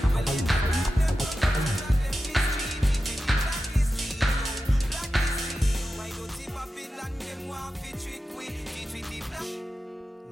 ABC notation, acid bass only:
X:1
M:4/4
L:1/16
Q:1/4=129
K:Ebm
V:1 name="Acid bass" clef=bass
E,, B,, D, D,, E,, E,, G,, E,,, z G,, D, z E,, E, G,, z | z16 | z16 | z16 |
z16 |]